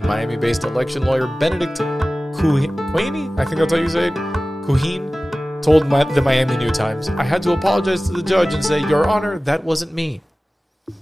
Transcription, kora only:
<<
  \new Staff \with { instrumentName = "Kora" } { \time 12/8 \key g \mixolydian \tempo 4. = 102 e'16 r8. e'4. e'4 b'8 e'8 a'8 e'4~ | e'8 r8 a'4. a'4 e''8 a'8 d''8 a'4~ | a'8 r8 e'4. e'4 b'8 e'8 a'8 e'4~ | e'8 r8 a'4. r4 e''8 a'8 d''8 a'4 | }
  \new Staff \with { instrumentName = "Kora" } { \clef bass \time 12/8 \key g \mixolydian d4 r8 d4 r8 d'4 r8 d4 r8 | g,4 r8 g,4 r8 g4 r8 g,4 r8 | d4 r8 d4 r8 d'4 r8 d4 r8 | g,4 r8 g,4 r8 g4 r8 g,4 r8 | }
>>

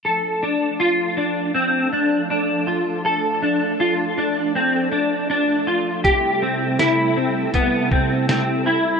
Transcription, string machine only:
\new Staff \with { instrumentName = "String machine" } { \time 4/4 \key d \minor \tempo 4 = 80 << { <f d' a'>1~ | <f d' a'>1 | <c g e' a'>1 | } \\ { a1~ | a1~ | a1 | } >> }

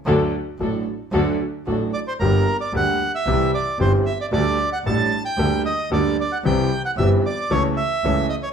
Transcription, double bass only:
\new Staff \with { instrumentName = "Double bass" } { \clef bass \time 4/4 \key g \minor \tempo 4 = 113 d,8 r8 a,,8 r8 d,8 r8 a,,8 r8 | g,,8 r8 d,8 r8 c,8 r8 g,,8 r8 | d,8 r8 a,,8 r8 d,8 r8 d,8 r8 | c,8 r8 g,,8 r8 cis,8 r8 cis,8 r8 | }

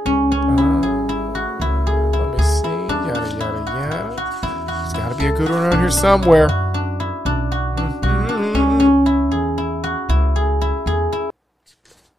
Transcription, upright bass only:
\new Staff \with { instrumentName = "Upright bass" } { \clef bass \time 11/8 \key cis \phrygian \tempo 4 = 117 cis,4. gis,,4. cis,4. d,8 r8 | e,4. b,,4. e,4. cis,8 r8 | b,,4. fis,4. b,,4. b,,8 r8 | cis,4. e,4. cis,4. e,8 r8 | }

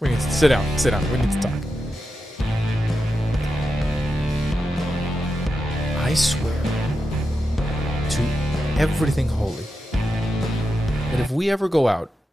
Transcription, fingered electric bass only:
\new Staff \with { instrumentName = "Fingered electric bass" } { \clef bass \time 4/4 \key d \minor \tempo 4 = 64 d,,4~ d,,16 g,,16 d,,8 r8 a,,4 d,,8~ | d,,8. f,,4 d,,4 d,,16 a,,16 d,,16 d,,8 | d,,4~ d,,16 g,,16 d,,8 r8 a,,4 d,,8 | }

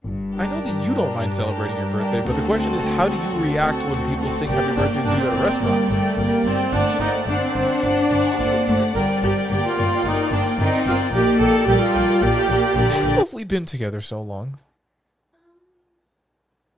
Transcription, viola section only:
\new Staff \with { instrumentName = "Viola section" } { \time 4/4 \key g \minor \tempo 4 = 109 r8 d'4 d'4 d'4 d'8 | c'8 c'4 c'4 c'4 c'8 | g'8 d'8 d'16 c'8. bes8 a8 bes8 c'8 | d'8 ees'8 d'16 c'8. d'4. r8 |
bes'8 g'8 g'16 f'8. ees'8 d'8 ees'8 f'8 | g'8 a'8 g'16 f'8. g'4. r8 | }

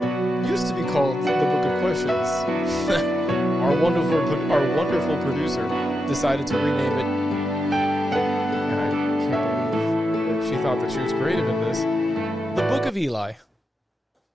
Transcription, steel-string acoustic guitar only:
\new Staff \with { instrumentName = "Steel-string acoustic guitar" } { \time 4/4 \key b \minor \tempo 4 = 74 << { b8 fis'4 d'4 fis'4 d'8 | b8 fis'4 d'4 fis'4 d'8 | a8 a'4 d'4 a'4 d'8 | a8 a'4 e'4 a'4. | } \\ { b,4 fis4 fis,4 fis4 | b,4 fis4 fis,4 fis4 | g,4 g4 d4 g4 | a,4 e4 a,4 g,8 a,8 | } >> }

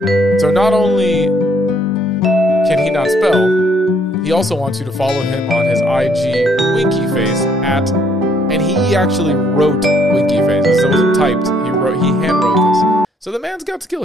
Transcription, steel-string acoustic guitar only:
\new Staff \with { instrumentName = "Steel-string acoustic guitar" } { \time 4/4 \key g \major \tempo 4 = 110 << { r4 d'8 b4. b8 d'8 | <d' fis' a'>4 a'8 fis'2~ fis'8 | r4 d'16 e'16 c'4. c'8 e'8 | r4 d'16 e'16 c'4. c'8 e'8 |
r4 d'8 b2~ b8 | d'8 r8 a'8 fis'2~ fis'8 | } \\ { g,8 g4. d8 g4. | fis8 d'4. fis8 d'8 fis8 g8 | a,8 a4. e8 a4. | c8 g4. g,8 g4. |
g,8 g4. d8 g8 d8 e8 | fis8 d'4. fis8 d'8 fis8 g8 | } >> }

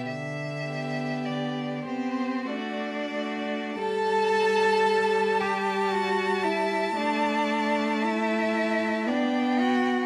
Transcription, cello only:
\new Staff \with { instrumentName = "Cello" } { \time 3/4 \key e \minor \tempo 4 = 57 d4 d8 c'8 d'4 | a'4. g'8 fis'8 e'8 | d'4 e'4 d'8 fis'8 | }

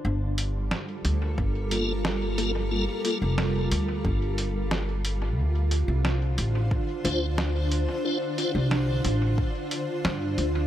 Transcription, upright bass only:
\new Staff \with { instrumentName = "Upright bass" } { \clef bass \time 4/4 \key g \minor \tempo 4 = 90 g,,4 r8 d,8 g,,2~ | g,,16 r8 f,,8. d,8 g,,2 | d,8. c,8. a,,8 r8 d,4~ d,16 r16 | r8. c,8. a,,8 r4 g,8 d,8 | }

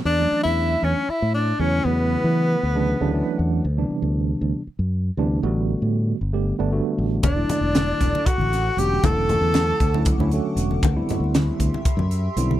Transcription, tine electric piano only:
<<
  \new Staff \with { instrumentName = "Tine electric piano" } { \time 7/8 \key e \minor \tempo 4 = 117 r2. r8 | r2 r8 d''8 fis''8 | r2. r8 | r2. r8 |
r2. r8 | r2. r8 | r2. r8 | }
  \new Staff \with { instrumentName = "Tine electric piano" } { \time 7/8 \key e \minor r16 <e fis a cis' d'>4. r4 r16 <cis e fis a e'>8 | <cis e fis a e'>4. r16 <cis e fis a d'>8 <cis e fis a d'>16 <e fis a cis' d'>4 | r16 <c e g b d'>4. r4 r16 <c e g b d'>8 | <d g a b fis'>4. r16 <d g a b g'>8 <d g a b d'>16 <d g a b fis'>4 |
r16 <d fis a d' e'>4. r4 r16 <d fis a cis' fis'>8 | <d fis a cis' e'>4. r16 <d fis a cis' e'>8 <d fis a cis' e'>16 <d fis a cis' fis'>4 | r16 <d g b c' e'>4. r4 r16 <d g b c' e'>8 | }
>>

